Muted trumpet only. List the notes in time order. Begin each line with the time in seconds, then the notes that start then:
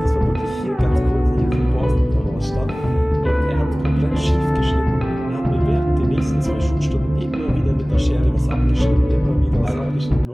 Already playing: A4
0.35 A4
0.64 F#4
2.40 G4
2.68 A4
3.25 B4
4.13 A4
5.01 G4
5.31 F4